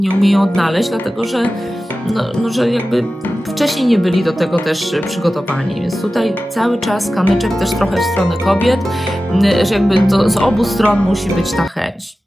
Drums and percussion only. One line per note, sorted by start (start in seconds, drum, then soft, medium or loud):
0.10 high bongo medium
0.10 high conga soft
0.10 claves medium
0.33 high conga soft
0.55 high bongo soft
0.55 high conga medium
0.55 claves medium
0.76 high conga soft
0.99 high bongo medium
0.99 high conga soft
1.22 high conga soft
1.22 claves medium
1.44 high bongo medium
1.44 low bongo medium
1.44 high conga medium
1.67 high conga medium
1.90 high bongo medium
1.90 high conga soft
1.90 claves medium
2.12 high bongo soft
2.12 high conga soft
2.34 high bongo soft
2.34 high conga medium
2.57 high bongo soft
2.57 high conga soft
2.79 high bongo medium
2.79 high conga soft
2.79 claves medium
3.02 high bongo soft
3.02 high conga soft
3.24 high bongo medium
3.24 low bongo medium
3.24 high conga medium
3.47 high conga medium
3.68 high bongo medium
3.68 high conga soft
3.68 claves medium
3.91 high conga soft
4.13 high bongo soft
4.13 high conga medium
4.13 claves medium
4.36 high conga soft
4.58 high bongo medium
4.58 high conga soft
4.81 high conga soft
4.81 claves medium
5.03 high bongo medium
5.03 low bongo medium
5.03 high conga medium
5.48 high bongo medium
5.48 high conga soft
5.48 claves medium
5.70 high bongo soft
5.70 high conga soft
5.92 high bongo soft
5.92 high conga medium
6.15 high bongo soft
6.15 high conga soft
6.37 high bongo medium
6.37 high conga soft
6.37 claves medium
6.60 high bongo soft
6.60 high conga soft
6.82 high bongo medium
6.82 low bongo medium
6.82 high conga medium
7.05 high conga medium
7.27 high bongo medium
7.27 high conga soft
7.27 claves medium
7.50 high conga soft
7.72 high bongo medium
7.72 high conga medium
7.72 claves medium
7.95 high conga soft
8.16 high bongo medium
8.16 high conga soft
8.39 high conga soft
8.39 claves medium
8.61 high bongo medium
8.61 low bongo medium
8.61 high conga medium
9.07 high bongo medium
9.07 high conga soft
9.07 claves medium
9.29 high bongo soft
9.29 high conga soft
9.51 high bongo soft
9.51 high conga medium
9.74 high bongo soft
9.74 high conga soft
9.96 high bongo medium
9.96 high conga soft
9.96 claves medium
10.18 high bongo soft
10.18 high conga soft
10.40 high bongo medium
10.40 low bongo medium
10.40 high conga medium
10.63 high conga medium
10.85 high bongo medium
10.85 high conga soft
10.85 claves medium
11.07 high conga soft
11.29 high bongo medium
11.29 high conga medium
11.29 claves medium
11.52 high conga soft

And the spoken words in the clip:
nie umieją odnaleźć, dlatego że no, no, że jakby wcześniej nie byli do tego też przygotowani. Więc tutaj cały czas kamyczek też trochę w stronę kobiet, że jakby to mhm. z obu stron musi być ta chęć.